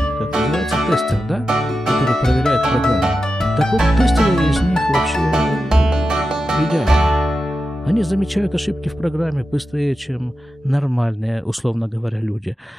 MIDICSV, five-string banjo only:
0, 0, Header, 1, 2, 480
1, 0, Start_track
1, 0, Key_signature, 2, "major"
1, 0, Tempo, 384615
1, 1379, Time_signature, 3, 2, 24, 8
1, 14957, End_track
2, 0, Start_track
2, 0, Title_t, "Five-string banjo"
2, 0, Program_c, 0, 105
2, 430, Note_on_c, 0, 57, 66
2, 434, Note_on_c, 0, 62, 55
2, 459, Note_off_c, 0, 62, 0
2, 539, Note_off_c, 0, 57, 0
2, 905, Note_on_c, 0, 57, 67
2, 915, Note_on_c, 0, 62, 65
2, 940, Note_off_c, 0, 62, 0
2, 1016, Note_off_c, 0, 57, 0
2, 1861, Note_on_c, 0, 57, 64
2, 1869, Note_on_c, 0, 62, 59
2, 1894, Note_off_c, 0, 62, 0
2, 1973, Note_off_c, 0, 57, 0
2, 2340, Note_on_c, 0, 57, 60
2, 2350, Note_on_c, 0, 62, 67
2, 2375, Note_off_c, 0, 62, 0
2, 2453, Note_off_c, 0, 57, 0
2, 3302, Note_on_c, 0, 57, 64
2, 3306, Note_on_c, 0, 62, 66
2, 3331, Note_off_c, 0, 62, 0
2, 3413, Note_off_c, 0, 57, 0
2, 3782, Note_on_c, 0, 57, 64
2, 3789, Note_on_c, 0, 62, 64
2, 3814, Note_off_c, 0, 62, 0
2, 3892, Note_off_c, 0, 57, 0
2, 4741, Note_on_c, 0, 57, 60
2, 4748, Note_on_c, 0, 61, 64
2, 4751, Note_on_c, 0, 64, 60
2, 4852, Note_off_c, 0, 57, 0
2, 4854, Note_off_c, 0, 61, 0
2, 4857, Note_off_c, 0, 64, 0
2, 5221, Note_on_c, 0, 57, 64
2, 5224, Note_on_c, 0, 61, 68
2, 5228, Note_on_c, 0, 64, 63
2, 5332, Note_off_c, 0, 57, 0
2, 5333, Note_off_c, 0, 61, 0
2, 5335, Note_off_c, 0, 64, 0
2, 6174, Note_on_c, 0, 57, 58
2, 6185, Note_on_c, 0, 62, 58
2, 6210, Note_off_c, 0, 62, 0
2, 6289, Note_off_c, 0, 57, 0
2, 6656, Note_on_c, 0, 57, 69
2, 6664, Note_on_c, 0, 62, 60
2, 6689, Note_off_c, 0, 62, 0
2, 6771, Note_off_c, 0, 57, 0
2, 7132, Note_on_c, 0, 57, 99
2, 7391, Note_on_c, 0, 62, 64
2, 7604, Note_off_c, 0, 62, 0
2, 7619, Note_on_c, 0, 62, 68
2, 7821, Note_off_c, 0, 57, 0
2, 7859, Note_off_c, 0, 62, 0
2, 7874, Note_on_c, 0, 62, 80
2, 8083, Note_off_c, 0, 62, 0
2, 8098, Note_on_c, 0, 62, 73
2, 8346, Note_off_c, 0, 62, 0
2, 8361, Note_on_c, 0, 62, 70
2, 8581, Note_off_c, 0, 62, 0
2, 8581, Note_on_c, 0, 57, 76
2, 8608, Note_on_c, 0, 62, 78
2, 8632, Note_on_c, 0, 66, 74
2, 8659, Note_on_c, 0, 69, 78
2, 13284, Note_off_c, 0, 57, 0
2, 13298, Note_off_c, 0, 62, 0
2, 13310, Note_off_c, 0, 66, 0
2, 13323, Note_off_c, 0, 69, 0
2, 14957, End_track
0, 0, End_of_file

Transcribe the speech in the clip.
как называется, тестер, да, который проверяет программу. Так вот, тестеры из них вообще э, идеальные. Они замечают ошибки в программе быстрее, чем нормальные, условно говоря, люди.